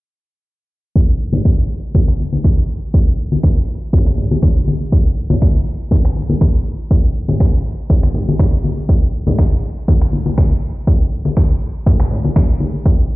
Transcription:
0.96 kick
1.33 high conga, low conga
1.45 finger snap, kick
1.95 kick, high conga
2.08 finger snap
2.20 high conga
2.33 high conga
2.44 finger snap, kick, high conga
2.94 kick
3.32 high conga
3.43 finger snap, kick
3.93 kick, low conga
4.06 finger snap, high conga
4.18 low conga
4.31 high conga
4.42 finger snap, kick, high conga, low conga
4.68 high conga
4.92 kick
5.30 high conga, low conga
5.42 finger snap, kick
5.91 kick, high conga
6.05 finger snap
6.16 high conga
6.30 high conga
6.41 finger snap, kick, high conga
6.91 kick
7.28 high conga, low conga
7.40 finger snap, kick
7.90 kick, low conga
8.03 finger snap, high conga
8.14 low conga
8.29 high conga
8.39 finger snap, kick, high conga, low conga
8.64 high conga
8.89 kick
9.27 high conga, low conga
9.39 finger snap, kick
9.88 kick, high conga
10.02 finger snap
10.13 high conga
10.26 high conga
10.38 finger snap, kick, high conga
10.87 kick
11.25 high conga
11.37 finger snap, kick
11.86 kick, low conga
12.00 finger snap, high conga
12.11 low conga
12.24 high conga
12.36 finger snap, kick, high conga, low conga
12.60 high conga
12.86 kick

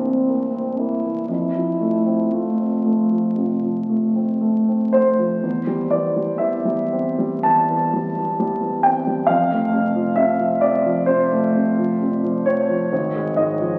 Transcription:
Already playing: C2 E3 A#3 C4
0.05 C4
0.29 A#3
0.54 C4
0.79 A#3 E4
1.05 E3
1.29 F2 E4
1.55 F3
1.80 A3
2.06 C4
2.32 A3 F4
2.59 C4
2.85 A3
3.10 F3
3.36 C3
3.62 F3
3.89 A3
4.15 C4
4.41 A3
4.68 C4
4.92 A3 C5
5.19 F3
5.43 E2
5.67 G3
5.91 E3 D5
6.16 G3
6.38 E3 E5
6.65 G3
6.92 C4
7.18 G3
7.43 E2 A5
7.69 E3
7.93 G3
8.17 E3
8.40 G3
8.61 E3
8.83 C4 G5
9.07 G3
9.27 F2 F5
9.51 A3
9.73 C3
9.96 F3
10.16 C3 E5
10.39 F3
10.61 C4 D5
10.85 F3
11.06 C3 C5
11.32 A3
11.56 C3
11.78 F3
12.01 C3
12.23 F3
12.46 C4 C#5
12.69 F3
12.93 G#1
13.16 G#3
13.36 G#2 D#5
13.61 F3

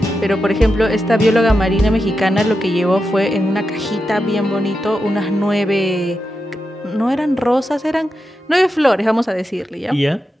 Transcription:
Already playing: F2 F3 C4 D#4 G4 G#4
0.02 D4, snare, closed hi-hat
0.32 D#4
0.61 F4, kick, closed hi-hat
0.91 D#4
1.20 D#4, snare, closed hi-hat
1.50 D4, kick
1.79 A#3, kick, closed hi-hat
2.08 C4
2.37 D4, snare, closed hi-hat
2.67 D#4
2.96 D#3 F4 G4 A#4
3.26 D#4
3.55 D#4
3.85 D4
4.15 A#3
4.45 C4
4.75 D4
5.05 D#4
5.38 C5

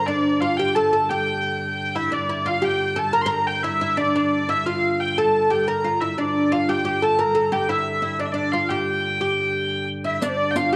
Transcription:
Already playing: G2 D3
0.06 D4 D5
0.41 F4 F5
0.57 G4 G5
0.75 A4 A5
0.92 A4 A5
1.09 G4 G5
1.95 E4 E5
2.11 G2 D3 D4 D5
2.29 E4
2.46 F4 F5
2.62 G4 G5
2.96 A4 A5
3.13 A#4 A#5
3.21 C6
3.26 A#4 A#5
3.47 G5
3.63 E4 E5
3.81 E4
3.97 D4 D5
4.14 D4 D5
4.49 E4 E5
4.66 F4 F5
5.00 G5
5.17 A4 A5
5.50 G4 G5
5.67 A#4 A#5
5.84 F4
6.01 E4 E5
6.18 G2 D3 D4 D5
6.52 F4 F5
6.69 G4 G5
6.85 G4
7.02 A4 A5
7.19 A#4 A#5
7.35 A4
7.52 G4 G5
7.69 E4 E5
8.02 E4 E5
8.19 D4 D5
8.26 E5
8.32 D4 D5
8.52 F4 F5
8.69 G4 G5
9.21 G4 G5
10.04 E4 E5
10.21 G2 D3 D4 D5, riq
10.29 C5
10.37 D5
10.51 G5
10.56 F4 F5, riq

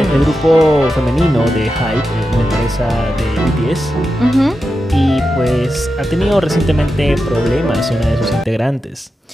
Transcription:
Already playing: A3 D4 G4 B4
0.03 A1, ride
0.08 B3 E4 G4 D5
0.22 C4 G4 A4 E5, kick, crash
0.32 hi-hat pedal
0.50 A3 C4 D4 G4 A4 B4 E5, muted upright bass stroke
0.61 E1, ride
0.79 B3 E4 G4 A4 C5 D5 E5
0.90 C2 A3 E4 G4 C5, hi-hat pedal, ride
1.07 ride
1.18 D2 C4 F#4 A4 E5, ride
1.36 F#3 B3 E4 A4 C5 F#5
1.47 C2, hi-hat pedal, ride
1.65 E4 A4 C5 F#5, ride
1.76 A1, ride
1.91 F#4 B4 C5 D#5 E5
1.96 C4 F#4 A4 E5
2.04 A3 E4 F#4 B4, hi-hat pedal, ride
2.22 ride
2.32 G1 A3 B3 D4 F4 G4 A4 B4 D5, ride
2.50 D4 F4 A4 B4 E5, snare, ride
2.61 hi-hat pedal
2.82 A3 D4 F4 B4
2.89 E1, ride
2.94 C4 G4 G#4 D5
3.12 G#3 D4 G4 C5
3.18 C2 G3 C4 E4 A#4, hi-hat pedal, ride
3.36 D3 E3 G3 A3 C4 D4 F#4 G#4 B4 C5 E5, ride
3.47 D2 F#3 C4 E4 A4, ride
3.75 hi-hat pedal, ride
3.94 E3 A3 D4 F#4
4.04 A1, ride
4.22 F#4 B4 C5 E5
4.33 hi-hat pedal, ride
4.50 A1, ride
4.61 G2 F3 A3 B3 D4 E4 G4 A4 B4, ride
4.90 F2 G5, hi-hat pedal, ride
5.08 E5
5.18 E2 F5, ride
5.37 E5
5.46 D2 D5, hi-hat pedal, ride
5.64 A#4, ride
5.75 C2, ride
6.03 A#1, hi-hat pedal, ride
6.20 E3 A#3 D4 A4, kick
6.32 G1, ride
6.49 E3 A3 A#3 D4 G4 A4
6.60 F1, hi-hat pedal, ride
6.77 F3 B3 E4 A4
6.88 G1, ride
7.07 F4, kick
7.17 A1 G4, hi-hat pedal, ride
7.35 F3 B3 E4 A4 A#4, ride
7.46 B1 B4, ride
7.63 B3 E4 A4 C5 D5
7.74 C2 E5, hi-hat pedal, ride
7.92 C#5, ride
8.02 D2 D5, ride
8.21 A3 D4 G4 B4, muted upright bass stroke, snare
8.31 E2 G5, hi-hat pedal, ride

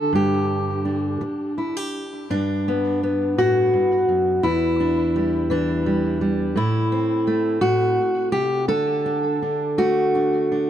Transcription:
Already playing: D3 D4 A4
0.13 G2 G4
0.85 D4
1.21 muted steel-string acoustic guitar stroke
1.58 E4
1.77 G4
2.30 G2 D4
2.68 B3
3.03 B3
3.38 A2 F#4
3.73 G2
4.09 F#2
4.43 E2 E4
4.80 D4
5.16 G3
5.50 E3 D4
5.86 G3
6.21 G3
6.56 A2 E4
6.92 C4
7.27 A3
7.61 A2 F#4
8.32 C3 G4
8.68 D3 A4
9.06 D4
9.42 D4
9.78 A3 F#4
10.15 D4
10.52 D4

